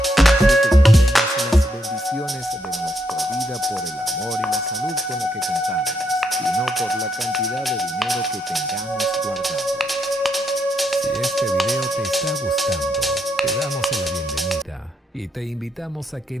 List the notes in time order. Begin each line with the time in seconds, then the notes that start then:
Already playing: C#5
0.04 open hi-hat, shaker
0.18 A1, finger snap, clap, closed hi-hat, shaker
0.27 C#5, clap, shaker
0.40 E1 C#5, closed hi-hat, shaker
0.49 open hi-hat, shaker
0.63 closed hi-hat, shaker
0.72 C#2, shaker
0.85 A2, finger snap, open hi-hat, shaker
0.94 kick, open hi-hat, shaker
1.08 closed hi-hat, shaker
1.16 clap, shaker
1.30 closed hi-hat, shaker
1.39 open hi-hat, shaker
1.52 C#2, closed hi-hat, shaker
1.61 F#5, shaker
1.83 open hi-hat, shaker
1.97 closed hi-hat, shaker
2.05 shaker
2.20 closed hi-hat
2.28 open hi-hat, shaker
2.42 closed hi-hat, shaker
2.50 shaker
2.65 finger snap
2.73 open hi-hat, shaker
2.87 closed hi-hat, shaker
2.96 shaker
3.09 finger snap, closed hi-hat, shaker
3.18 open hi-hat, shaker
3.32 closed hi-hat, shaker
3.40 shaker
3.54 shaker
3.63 open hi-hat, shaker
3.77 finger snap, closed hi-hat, shaker
3.86 shaker
3.99 closed hi-hat
4.07 open hi-hat, shaker
4.21 closed hi-hat, shaker
4.31 shaker
4.44 finger snap, open hi-hat
4.52 open hi-hat, shaker
4.66 closed hi-hat, shaker
4.75 shaker
4.89 closed hi-hat, shaker
4.97 open hi-hat, shaker
5.11 closed hi-hat, shaker
5.20 shaker
5.42 open hi-hat, shaker
5.55 closed hi-hat, shaker
5.64 shaker
5.78 closed hi-hat
5.86 open hi-hat, shaker
6.00 closed hi-hat, shaker
6.10 shaker
6.23 finger snap
6.32 open hi-hat, shaker
6.45 closed hi-hat, shaker
6.53 shaker
6.67 finger snap, closed hi-hat, shaker
6.76 open hi-hat, shaker
6.90 closed hi-hat, shaker
6.99 shaker
7.13 closed hi-hat, shaker
7.21 open hi-hat, shaker
7.34 finger snap, closed hi-hat, shaker
7.43 shaker
7.57 closed hi-hat
7.66 open hi-hat, shaker
7.79 closed hi-hat, shaker
7.87 shaker
8.02 finger snap, open hi-hat
8.10 open hi-hat, shaker
8.24 closed hi-hat, shaker
8.32 shaker
8.46 closed hi-hat, shaker
8.55 open hi-hat, shaker
8.69 closed hi-hat, shaker
8.77 C#5, shaker
9.00 open hi-hat, shaker
9.13 closed hi-hat, shaker
9.22 shaker
9.36 closed hi-hat
9.45 open hi-hat, shaker
9.58 closed hi-hat, shaker
9.67 shaker
9.81 finger snap
9.89 open hi-hat, shaker
10.03 closed hi-hat, shaker
10.11 shaker
10.25 finger snap, closed hi-hat, shaker
10.34 open hi-hat, shaker
10.48 closed hi-hat, shaker
10.56 shaker
10.70 shaker
10.79 open hi-hat, shaker
10.93 finger snap, closed hi-hat, shaker
11.02 shaker
11.15 closed hi-hat
11.24 open hi-hat, shaker
11.37 closed hi-hat, shaker
11.47 shaker
11.60 finger snap, open hi-hat
11.69 open hi-hat, shaker
11.82 closed hi-hat, shaker
11.91 shaker
12.05 closed hi-hat, shaker
12.13 open hi-hat, shaker
12.27 closed hi-hat, shaker
12.36 shaker
12.58 open hi-hat, shaker
12.72 closed hi-hat, shaker
12.81 shaker
12.94 closed hi-hat
13.02 open hi-hat, shaker
13.17 closed hi-hat, shaker
13.26 shaker
13.39 finger snap
13.48 open hi-hat, shaker
13.62 closed hi-hat, shaker
13.71 shaker
13.84 finger snap, closed hi-hat, shaker
13.93 open hi-hat, shaker
14.06 closed hi-hat, shaker
14.15 shaker
14.29 closed hi-hat, shaker
14.37 open hi-hat, shaker
14.51 finger snap, closed hi-hat, shaker